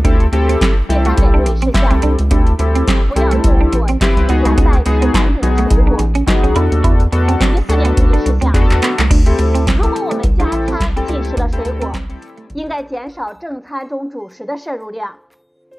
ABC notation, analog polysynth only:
X:1
M:4/4
L:1/16
Q:"Swing 16ths" 1/4=106
K:Ephr
V:1 name="Analog polysynth"
[CEGA] z [CEGA]3 z [CEGA]4 z2 [CEGA]3 z | [CEGA] z [CEGA]3 z [CEGA]4 z2 [CEGB]2 [B,^D^F^G]2- | [B,^D^F^G] z [B,DFG]3 z [B,DFG]4 z2 [B,DFG]2 [B,=DFA]2- | [B,D^FA] z [B,DFA]3 z [B,DFA]4 z2 [B,DF^GA]3 z |
z [CEGA]3 z [CEGA]3 z [CEG^GA]3 z [CE=GA]3 | z [CEGA]3 z [CEGA]3 z [CEG^GA]3 d e2 c |]